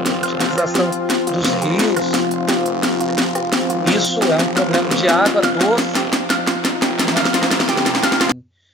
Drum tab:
HH |x-x-x-x-x-x-x-x-|x-x-x-x-x-x-x-x-|x-x-x-x-x-x-x-x-|x-x-x-x-x-x-x-x-|
SD |o---o-r-o---o---|or-ro-r-o---o---|o--ro-r-o---o---|o-o-o-o-o-o-o-o-|

HH |x-x-x-x-x-x-x-x-|x-x-x-x-x-x-x-x-|
SD |o-o-o-o-o-o-o-o-|ooooooooooooooo-|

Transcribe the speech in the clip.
utilização dos rios. Isso é um problema de água doce que nós temos em, em,